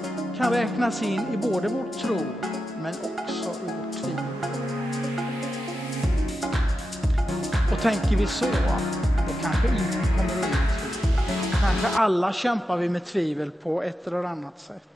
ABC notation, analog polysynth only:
X:1
M:4/4
L:1/16
Q:"Swing 16ths" 1/4=120
K:Ebdor
V:1 name="Analog polysynth"
[E,G,DF]2 z [E,G,DF]12- [E,G,DF] | [G,=A,_F_A]2 z [G,=A,F_A] z6 [G,=A,F_A] z2 [G,=A,F_A]3 | [D,B,CA]2 z [D,B,CA]12- [D,B,CA] | [E,G,DF]2 z [E,G,DF] z6 [E,G,DF] z2 [E,G,DF]3 |
[E,G,DF]2 z [E,G,DF]12- [E,G,DF] | [G,=A,_F_A]2 z [G,=A,F_A] z6 [G,=A,F_A] z2 [G,=A,F_A]3 |]